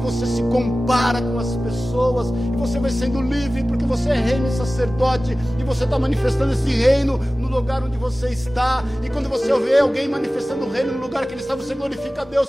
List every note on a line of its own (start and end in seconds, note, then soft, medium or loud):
0.00 9.33 A#1 medium
0.00 9.45 A#2 medium
9.34 12.46 A#1 medium
9.34 12.46 F3 medium
9.34 10.85 D#4 medium
9.34 12.46 A#4 medium
9.63 12.46 F4 medium
10.65 12.46 F5 medium
10.84 11.36 C#4 medium
11.34 12.37 B3 medium
11.76 12.46 A#4 medium
12.36 12.46 D#4 medium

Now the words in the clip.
você se compara com as pessoas e você vai sendo livre porque você é reino e sacerdote e você está manifestando esse reino no lugar onde você está. E quando você vê alguém manifestando o reino no lugar que ele está, você glorifica a Deus,